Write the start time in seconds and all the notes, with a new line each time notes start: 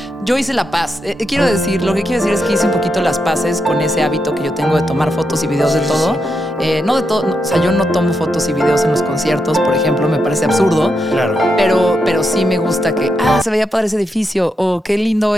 Already playing: D2 F3 D4 A4 D5
1.36 F2 C5
1.40 F4
1.80 A3 C4 F4
2.19 A3 C4 F4 D5
2.30 C5
2.41 A#4
2.52 C5
2.60 A3 C4 F4 A4 F5
2.99 A3 C4 F4
3.34 A3 C4 F4
3.65 A3 C4 F4 C5 A5
3.98 A3 C4 F4
4.31 A3 C4 F4
4.62 E2 A#4 G5
4.96 A#3 C4 G4
5.29 A#3 C4 G4
5.59 A#3 C4 G4 E5
5.92 A#3 C4 G4
6.23 A#3 C4 G4
6.58 A#3 C4 G4
6.89 A#3 C4 G4
7.22 A#3 C4 G4
7.51 F2 F4 C5
7.90 A3 C4 F4
8.26 A3 C4 F4
8.60 A3 C4 F4 A4 F5
8.94 A3 C4 F4
9.26 A3 C4 F4
9.54 A3 C4 F4 C5 A5
9.88 A3 C4 F4
10.18 A3 C4 F4
10.45 A2 G5
10.50 A#4
10.81 A3 C4 F4
11.11 A3 C4 F4
11.36 F5 G5
11.41 A3 C4 F4 A4
11.72 A3 C4 F4
12.01 A3 C4 F4
12.33 A3 C4 F4
12.65 A3 C4 F4
12.96 A3 C4 F4
13.23 D2 G5
13.28 D5